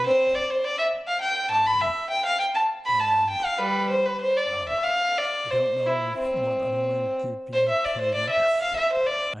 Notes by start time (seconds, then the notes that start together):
0.06 C4 C5
0.35 D5
0.50 C5
0.65 D5
0.79 E5
1.07 F5
1.22 G5
1.51 A5
1.66 B5
1.81 E5
2.10 G5
2.26 F5
2.39 G5
2.55 A5
2.86 B5
3.00 A5
3.30 G5
3.45 F5
3.58 G3 B4
3.90 C5
4.06 B4
4.21 C5
4.36 D5
4.69 E5
4.84 F5
5.17 D5
5.51 C5
5.86 E4
6.19 C4
7.54 C5
7.69 E5
7.84 D5
8.01 C5
8.15 D5
8.30 E5
8.62 F5
8.77 E5
8.93 C5
9.06 D5